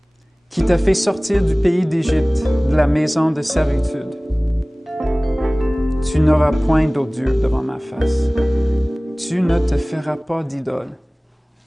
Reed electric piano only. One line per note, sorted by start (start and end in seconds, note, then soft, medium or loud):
0.57 1.87 A#3 medium
0.57 1.88 D4 medium
0.61 1.89 E4 medium
0.61 1.90 A4 medium
2.05 2.38 A#3 medium
2.05 2.39 D4 medium
2.09 2.40 E4 medium
2.09 2.41 G4 medium
2.42 3.40 A#3 medium
2.42 3.41 D4 medium
2.46 3.42 E4 medium
2.46 3.43 A4 medium
3.54 4.83 C4 medium
3.54 3.62 C#4 soft
3.54 4.85 F4 medium
3.59 4.88 D4 medium
3.59 4.86 A4 medium
5.00 5.34 C4 medium
5.00 5.35 E4 medium
5.04 5.36 G4 medium
5.04 5.37 A4 medium
5.38 6.36 C4 medium
5.38 6.37 E4 medium
5.42 6.38 G4 medium
5.42 6.39 A4 loud
6.49 7.79 A#3 medium
6.49 7.80 D4 medium
6.49 7.81 E4 medium
6.55 7.82 A4 medium
7.97 8.30 A#3 medium
7.97 8.31 D4 medium
8.01 8.32 E4 medium
8.01 8.33 G4 medium
8.36 9.33 A#3 medium
8.36 9.34 D4 medium
8.40 9.35 E4 medium
8.40 9.36 G4 medium
9.45 10.22 C4 medium
9.45 10.22 D4 medium
9.49 10.22 F4 medium
9.49 10.22 A4 medium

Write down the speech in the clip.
qui t'a fait sortir du pays d'Égypte, de la maison de servitude. Tu n'auras point Dieu devant ma face. Tu ne te feras pas d'idole.